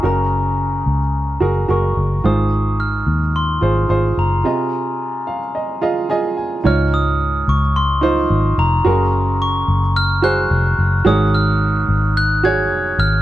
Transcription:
<<
  \new Staff \with { instrumentName = "Glockenspiel" } { \time 4/4 \key des \major \tempo 4 = 109 bes''2. des'''4 | ees'''4 f'''4 c'''4. bes''8 | aes''4. r2 r8 | f'''8 ees'''4 des'''8 c'''4. bes''8~ |
bes''4 des'''4 f'''8 ges'''4 r8 | ees'''8 f'''4. ges'''8 aes'''4 f'''8 | }
  \new Staff \with { instrumentName = "Upright piano" } { \time 4/4 \key des \major <ges' aes' bes'>4. r4 <ges' aes' bes'>8 <ges' aes' bes'>4 | <f' aes' c''>4. r4 <f' aes' c''>8 <f' aes' c''>4 | <f' aes' ees''>4. r4 <f' aes' ees''>8 <f' aes' ees''>4 | <ees' f' des''>4. r4 <ees' f' c''>4. |
<ges' aes' bes'>4. r4 <ges' aes' c''>4. | <ges' aes' des''>4. r4 <ges' aes' des''>4. | }
  \new Staff \with { instrumentName = "Upright piano" } { \clef bass \time 4/4 \key des \major des4. r2 r8 | <aes, ees>4. r2 r8 | c4. f''8 ees''8 f''8 aes''8 aes''8 | aes,4. r2 r8 |
des4. r2 r8 | <aes, ees>4. r2 r8 | }
  \new Staff \with { instrumentName = "Fingered electric bass" } { \clef bass \time 4/4 \key des \major ges,,4. des,4 ges,,8 ges,,8 ges,,8 | aes,,4. ees,4 aes,,8 aes,,8 ges,,8 | r1 | des,4. des,4. aes,,8 f,,8 |
ges,,4. ges,,4. f,,8 ges,,8 | aes,,4. aes,,4. f,,8 aes,,8 | }
>>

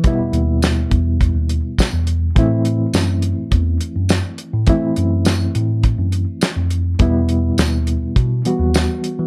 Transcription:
<<
  \new Staff \with { instrumentName = "Reed electric piano" } { \time 4/4 \key e \minor \tempo 4 = 103 <b, g b e'>1 | <e a c' e'>1 | <e a c' e'>1 | <b, g b e'>2~ <b, g b e'>8 <e g b fis'>4. | }
  \new Staff \with { instrumentName = "Tine electric piano" } { \clef bass \time 4/4 \key e \minor r16 e,16 dis,4 e,8. dis,8 r8 e,8. | a,4 fis,8. a,16 e,8 r16 fis,8 r8 a,16 | r16 a,16 fis,4 a,8. fis,8 r8 f,8. | e,4 dis,8. e,16 b,8 r16 dis,8 r8 e16 | }
  \new DrumStaff \with { instrumentName = "Drums" } \drummode { \time 4/4 <hh bd>8 hh8 <hh sn tamb>8 <hh bd>8 <hh bd>8 hh8 <hh bd sn tamb>8 hh8 | <hh bd>8 hh8 <hh sn tamb>8 hh8 <hh bd>8 hh8 <hh sn tamb>8 hh8 | <hh bd>8 hh8 <hh sn tamb>8 hh8 <hh bd>8 hh8 <hh sn tamb>8 hh8 | <hh bd>8 hh8 <hh sn tamb>8 hh8 <hh bd>8 hh8 <hh sn tamb>8 hh8 | }
>>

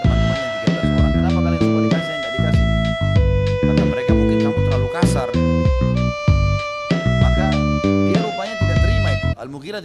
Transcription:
<<
  \new Staff \with { instrumentName = "Violin" } { \time 5/4 \key a \minor \tempo 4 = 96 e''4 e''4 d''4 e''4 e''4 | b'2.~ b'8 c''4 d''8~ | d''4 e''4 d''4 f''8 e''4. | }
  \new Staff \with { instrumentName = "Picked electric bass" } { \clef bass \time 5/4 \key a \minor a,,8 r8. d,8 e,8. a,8 r8. a,,4 g,,16~ | g,,8. d,8 r16 a,8. g,,8 r16 b,,16 r16 e,8 r16 b,,8 r16 | g,,8 r8. b,,8 d,8. g,8 r8. g,,4 e,,16 | }
  \new DrumStaff \with { instrumentName = "Drums" } \drummode { \time 5/4 <cymc hh bd>8 hh8 <hh sn>8 <hh bd>8 hh8 <hh sn>8 <hh sn>8 hh8 <hh bd>8 hh8 | <hh bd>8 hh8 <hh sn>8 <hh bd>8 hh8 hh8 <hh sn>8 hh8 <hh bd>8 hh8 | <hh bd>8 hh8 <hh sn>8 <hh bd>8 hh8 hh8 <hh sn>8 hh8 <hh bd>8 hh8 | }
>>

